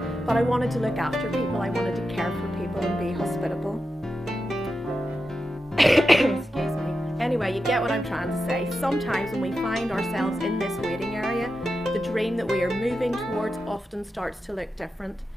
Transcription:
0.00 0.64 F2 medium
0.00 0.22 D3 medium
0.00 0.62 D#3 medium
0.00 0.62 A3 medium
0.00 0.83 C4 soft
0.00 0.63 C4 medium
0.00 0.21 D4 medium
0.00 0.84 F4 soft
0.00 0.85 A4 soft
0.00 0.86 D#6 medium
0.29 0.86 C3 medium
0.29 0.86 C4 medium
0.65 1.48 C3 medium
0.65 1.25 D#3 medium
0.65 1.26 A3 medium
0.65 1.26 C4 medium
0.85 1.49 C4 soft
0.85 1.49 F4 soft
0.85 1.50 A4 soft
0.85 1.51 D5 medium
1.13 1.31 D4 medium
1.13 1.31 D5 medium
1.29 1.89 F3 medium
1.29 1.89 A3 medium
1.29 1.89 D4 medium
1.33 1.70 C4 medium
1.33 1.70 C5 medium
1.47 2.32 A#2 medium
1.47 2.73 D4 medium
1.47 2.74 A5 soft
1.52 2.75 A#3 soft
1.52 2.76 F5 medium
1.75 2.13 A#3 medium
1.75 2.13 A#4 medium
1.92 2.31 F3 medium
1.92 2.31 A3 medium
1.92 2.31 D4 medium
2.17 2.75 G3 medium
2.17 2.75 G4 medium
2.34 3.16 F2 medium
2.34 2.73 F3 medium
2.34 2.73 A3 medium
2.34 2.73 D4 medium
2.75 3.04 F3 medium
2.75 3.04 A3 medium
2.75 3.18 D4 soft
2.75 3.04 D4 medium
2.75 3.18 A4 soft
2.75 3.19 A#4 soft
2.75 3.19 F5 soft
2.82 3.39 F3 medium
2.82 3.39 F4 medium
3.15 4.01 D#3 medium
3.15 3.76 G3 medium
3.15 3.76 C#4 medium
3.15 4.82 D#4 medium
3.15 4.83 G4 soft
3.19 3.76 F4 medium
3.19 4.84 C#5 soft
3.19 4.85 F5 medium
4.03 4.85 A#2 medium
4.03 4.63 G3 soft
4.03 4.63 C#4 soft
4.03 4.63 F4 medium
4.27 4.47 A3 medium
4.27 4.46 A4 medium
4.50 4.69 G3 soft
4.50 4.68 G4 medium
4.66 5.26 G3 medium
4.66 5.26 C4 medium
4.66 5.27 F4 medium
4.84 5.69 D3 medium
4.84 6.51 D4 medium
4.84 6.52 F4 medium
4.84 6.53 G4 medium
4.89 6.53 C5 soft
4.89 6.54 E5 medium
5.29 5.56 G3 medium
5.29 5.57 C4 medium
5.29 5.57 F4 medium
5.71 6.54 A2 medium
5.71 6.10 G3 soft
5.71 6.11 C4 soft
5.71 6.11 F4 medium
5.97 6.15 D4 medium
5.97 6.15 D5 medium
6.14 6.41 G3 medium
6.14 6.41 C4 medium
6.14 6.41 F4 medium
6.20 6.37 C4 medium
6.20 6.37 C5 medium
6.53 7.39 D#3 medium
6.53 6.69 G3 medium
6.53 8.20 C#4 medium
6.53 6.69 C#4 medium
6.53 8.21 F4 medium
6.53 6.69 F4 medium
6.53 8.22 G4 medium
6.59 8.23 D#5 medium
6.78 7.37 G3 medium
6.78 7.38 C#4 medium
6.78 7.38 F4 medium
7.41 8.23 A#2 medium
7.41 8.01 G3 soft
7.41 8.01 C#4 medium
7.41 8.01 F4 medium
7.65 7.84 F4 medium
7.65 7.84 F5 loud
7.88 8.00 C#4 medium
7.88 7.99 C#5 medium
8.04 8.64 A3 medium
8.04 8.64 C4 medium
8.04 8.64 E4 medium
8.22 9.07 F3 medium
8.22 11.57 C4 medium
8.26 11.59 A4 medium
8.26 11.60 E5 medium
8.50 8.71 C5 medium
8.67 9.06 A3 medium
8.67 9.06 C4 medium
8.67 9.06 E4 medium
8.71 8.90 A#4 medium
8.92 9.10 G#4 medium
9.09 9.92 C3 medium
9.09 9.37 A3 medium
9.09 9.37 C4 medium
9.09 9.37 E4 medium
9.14 9.32 A4 medium
9.34 9.53 C4 medium
9.51 9.79 A3 medium
9.51 9.79 C4 medium
9.51 9.79 E4 medium
9.57 9.76 E4 medium
9.76 9.95 G4 medium
9.93 10.76 F3 medium
9.93 10.75 A3 medium
9.93 10.75 C4 medium
9.93 10.75 E4 medium
9.98 10.16 A4 medium
10.18 10.37 C4 medium
10.40 10.59 E4 medium
10.60 10.79 G4 medium
10.78 11.61 C3 medium
10.78 11.20 A3 medium
10.78 11.20 C4 medium
10.78 11.20 E4 medium
10.83 10.95 A4 medium
11.02 11.22 A4 medium
11.23 11.65 G4 medium
11.41 11.62 A3 medium
11.41 12.02 C4 medium
11.41 12.02 E4 medium
11.60 12.45 F3 medium
11.60 13.27 C4 soft
11.64 13.29 A4 soft
11.64 11.86 A4 loud
11.64 13.30 E5 medium
11.86 12.24 C5 medium
12.05 12.86 C4 medium
12.05 12.87 E4 soft
12.05 12.87 A4 medium
12.48 13.30 C3 medium
12.48 12.70 C5 loud
12.70 13.09 A4 medium
12.90 13.29 C4 soft
12.90 13.29 E4 soft
12.90 13.29 A4 medium
13.13 13.77 A4 medium
13.29 13.77 F3 medium
13.29 13.77 C4 soft
13.29 13.77 C4 medium
13.29 13.77 D#4 medium
13.29 13.77 F4 soft
13.29 13.77 A4 soft
13.33 13.77 A4 medium
13.33 13.77 D#5 medium

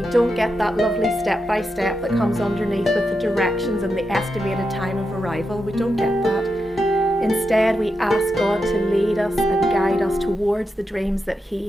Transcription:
0.00 2.34 F3 medium
0.00 1.30 C5 medium
0.29 2.06 A4 medium
0.79 1.04 D#5 medium
1.04 2.08 F5 medium
1.58 1.81 C5 soft
1.81 3.10 A#4 medium
2.09 4.11 A#2 medium
2.36 4.15 F3 medium
2.86 3.37 D5 loud
3.37 3.88 A#4 medium
3.63 4.11 D4 soft
3.90 4.12 A#4 soft
4.14 6.25 C3 medium
4.14 5.98 C5 loud
4.39 6.21 G3 medium
5.73 6.26 A#3 soft
5.98 6.24 G4 medium
5.98 6.23 A#4 soft
6.25 8.33 F3 medium
6.25 6.77 A4 medium
6.77 7.29 G4 medium
7.30 8.08 A4 medium
7.58 8.32 F4 soft
8.11 8.35 A4 medium
8.34 10.35 F3 medium
8.34 8.62 C5 loud
8.62 9.37 A4 medium
9.38 10.15 G4 loud
9.62 10.35 F4 loud
9.90 10.35 C4 soft

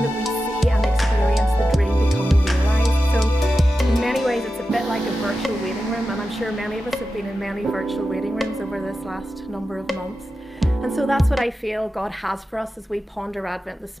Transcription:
0.00 1.69 A3 medium
0.00 1.70 C#4 medium
0.00 1.70 E4 medium
0.00 1.71 F#4 medium
0.00 1.71 A4 medium
0.00 0.63 B4 medium
0.00 1.71 F#5 medium
0.00 1.71 A5 medium
0.26 2.07 B5 medium
0.26 closed hi-hat medium
0.62 1.70 A1 loud
0.62 0.82 B4 medium
0.62 0.82 E5 medium
0.62 kick loud
0.62 closed hi-hat medium
0.83 1.00 C#5 medium
0.83 0.99 F#5 medium
0.83 cross-stick loud
1.00 1.19 E5 medium
1.00 1.19 A5 medium
1.00 clap loud
1.00 closed hi-hat medium
1.20 1.36 C#5 medium
1.20 1.36 G#5 medium
1.37 1.56 C#5 medium
1.37 1.56 F#5 medium
1.37 closed hi-hat medium
1.57 1.75 B4 medium
1.57 1.92 E5 medium
1.72 2.12 C2 loud
1.72 4.65 C4 medium
1.72 4.66 D4 medium
1.72 4.67 E4 medium
1.72 4.67 G4 medium
1.72 4.67 B4 medium
1.72 4.67 E5 medium
1.72 4.67 D6 medium
1.72 kick loud
1.72 closed hi-hat medium
1.77 4.68 B4 medium
2.11 2.30 C3 loud
2.11 closed hi-hat medium
2.31 3.55 C2 loud
2.31 kick medium
2.47 clap loud
2.47 closed hi-hat medium
2.85 5.03 A5 medium
2.85 closed hi-hat medium
3.22 closed hi-hat medium
3.42 3.58 F#4 medium
3.42 3.58 D5 medium
3.59 3.95 C2 loud
3.59 3.78 D4 medium
3.59 3.78 B4 medium
3.59 kick loud
3.59 closed hi-hat medium
3.79 3.95 B3 medium
3.79 3.95 G4 medium
3.79 cross-stick loud
3.96 4.15 A3 medium
3.96 4.15 F#4 medium
4.16 4.68 G3 medium
4.16 4.67 E4 medium
4.69 7.62 A3 medium
4.69 7.62 C#4 medium
4.69 7.63 E4 medium
4.69 7.63 F#4 medium
4.69 downlifter medium
4.73 7.64 B4 medium
5.45 cross-stick loud
6.93 cross-stick loud
7.64 10.58 C4 medium
7.64 10.58 D4 medium
7.64 10.59 E4 medium
7.64 10.59 G4 medium
7.69 10.60 B4 medium
8.41 cross-stick loud
9.89 cross-stick loud
10.61 11.42 A3 medium
10.61 11.42 C#4 medium
10.61 11.42 E4 medium
10.61 11.42 F#4 medium
10.61 kick medium
10.65 11.42 B4 medium
11.20 kick medium
11.37 cross-stick loud

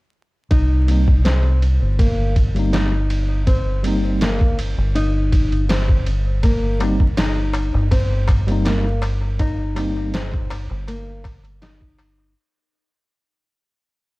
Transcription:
0.51 1.78 C2 medium
0.51 1.21 D#4 medium
0.51 kick medium
0.51 ride medium
0.87 1.11 G3 medium
0.87 1.11 A#3 medium
0.87 1.12 C4 medium
0.87 ride medium
0.91 1.13 D#4 medium
1.08 kick medium
1.25 1.60 C4 medium
1.25 snare loud
1.25 ride medium
1.62 ride medium
1.82 4.74 G1 medium
1.99 2.34 A#3 medium
1.99 kick loud
1.99 ride medium
2.36 kick medium
2.36 ride medium
2.55 2.91 G3 medium
2.55 2.91 A#3 medium
2.55 2.92 C4 medium
2.55 ride soft
2.59 2.93 D#4 medium
2.73 3.44 D#4 loud
2.73 snare loud
2.73 ride medium
3.10 ride medium
3.47 3.82 C4 medium
3.47 kick medium
3.47 ride medium
3.83 4.19 G3 medium
3.83 4.20 A#3 medium
3.83 4.21 C4 medium
3.83 ride medium
3.88 4.22 D#4 medium
4.21 4.57 A#3 medium
4.21 snare loud
4.21 ride medium
4.41 kick medium
4.59 ride medium
4.78 7.70 G1 medium
4.95 5.66 D#4 medium
4.95 ride medium
5.32 kick medium
5.32 ride medium
5.52 ride soft
5.69 6.05 C4 medium
5.69 snare loud
5.69 ride medium
5.89 kick medium
6.06 ride medium
6.43 6.79 A#3 medium
6.43 kick medium
6.43 ride medium
6.43 darbuka tek soft
6.63 darbuka tek soft
6.79 7.03 G3 medium
6.79 7.04 A#3 medium
6.79 7.04 C4 medium
6.79 ride medium
6.79 darbuka tek medium
6.84 7.05 D#4 medium
7.00 kick medium
7.00 darbuka tek soft
7.17 7.88 D#4 loud
7.17 snare loud
7.17 ride medium
7.17 darbuka tek medium
7.37 darbuka tek soft
7.53 ride medium
7.53 darbuka tek medium
7.74 10.67 G1 medium
7.74 darbuka tek soft
7.91 8.27 C4 medium
7.91 kick loud
7.91 ride medium
7.91 darbuka tek soft
8.11 darbuka tek soft
8.28 kick medium
8.28 ride medium
8.28 darbuka tek medium
8.47 8.83 G3 medium
8.47 8.84 A#3 medium
8.47 8.85 C4 medium
8.47 ride soft
8.47 darbuka tek soft
8.51 8.85 D#4 medium
8.65 9.01 A#3 medium
8.65 snare loud
8.65 ride medium
8.65 darbuka tek soft
8.85 darbuka tek soft
9.02 ride medium
9.02 darbuka tek medium
9.21 darbuka tek soft
9.39 10.10 D#4 medium
9.39 kick loud
9.39 ride medium
9.39 darbuka tek medium
9.59 darbuka tek soft
9.75 10.12 G3 medium
9.75 10.12 A#3 medium
9.75 10.13 C4 medium
9.75 ride medium
9.75 darbuka tek medium
9.80 10.14 D#4 medium
9.97 darbuka tek soft
10.14 10.49 C4 medium
10.14 snare loud
10.14 ride medium
10.14 darbuka tek soft
10.34 kick medium
10.34 darbuka tek soft
10.50 ride medium
10.50 darbuka tek medium
10.70 12.33 G1 medium
10.70 darbuka tek soft
10.88 11.23 A#3 medium
10.88 ride medium
10.88 darbuka tek medium
11.07 darbuka tek soft
11.24 kick medium
11.24 ride medium
11.24 darbuka tek medium
11.44 ride soft
11.44 darbuka tek soft
11.62 12.33 D#4 loud
11.62 snare loud
11.62 ride medium
11.62 darbuka tek medium
11.81 kick medium
11.81 darbuka tek soft
11.98 ride medium
11.98 darbuka tek loud
12.18 darbuka tek soft

